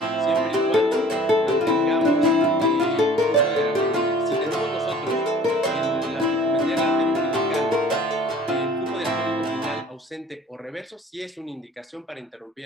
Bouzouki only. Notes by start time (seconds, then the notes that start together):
Already playing: A2 F3
0.00 C4 E4
0.35 A2 F3 C4 E4
0.53 G2 E3 C4 E4
0.91 G2 E3 C4 E4
1.11 G2 E3 C4 E4
1.48 G2 E3 C4 E4
1.67 G2 E3 C4 E4
2.05 G2 E3 C4 E4
2.24 G2 E3 C4 E4
2.63 G2 E3 C4 E4
2.81 A2 D3 A3 F4
3.18 A2 D3 A3 F4
3.37 A2 D3 A3 F4
3.76 A2 D3 A3 F4
3.94 A2 D3 A3 F4
4.33 A2 D3 A3 F4
4.52 A2 D3 A3 F4
4.89 A2 D3 A3 F4
5.09 G2 E3 C4 E4
5.47 G2 E3 C4 E4
5.64 G2 E3 C4 E4
6.02 G2 E3 C4 E4
6.21 G2 E3 C4 E4
6.59 G2 E3 C4 E4
6.77 G2 E3 C4 E4
7.15 G2 E3 C4 E4
7.33 A2 D3 A3 F4
7.71 A2 D3 A3 F4
7.90 A2 D3 A3 F4
8.29 A2 D3 A3 F4
8.48 A2 F3 C4
8.86 A2 F3 C4 E4
9.05 A2 F3 C4 E4
9.43 A2 F3 C4 E4
9.62 A2 F3 C4 E4